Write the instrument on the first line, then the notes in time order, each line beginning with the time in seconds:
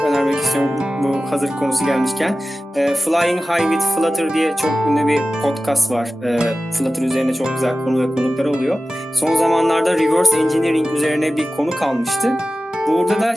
guzheng
Already playing: D3 A4 C5 D5 E5
0.14 C5
0.31 D5 A5 C6
0.35 E5 G5
0.41 C3 D5
0.46 C5
0.80 G3
1.13 C4
1.50 D4
1.80 G3
1.84 G4
2.87 D5
3.21 C5
3.58 G3 G4
4.29 G4
4.60 A4 C5
4.66 A2
5.16 C5
5.33 D5
6.38 E3 E5
7.10 D5
7.44 C3 C5
8.17 D5
8.53 E5
8.90 D5
9.27 A4
9.98 A4
10.32 C3 C5
10.85 D5
11.03 E5
11.39 D5
11.71 C5
12.07 G4
12.39 G4
12.73 A4
13.09 G3 G4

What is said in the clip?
önermek istiyorum bu hazır konusu gelmişken. E, Flying High with Flutter diye çok ünlü bir podcast var. E, Flutter üzerine çok güzel konu ve konukları oluyor. Son zamanlarda reverse engineering üzerine bir konu kalmıştı. Burada da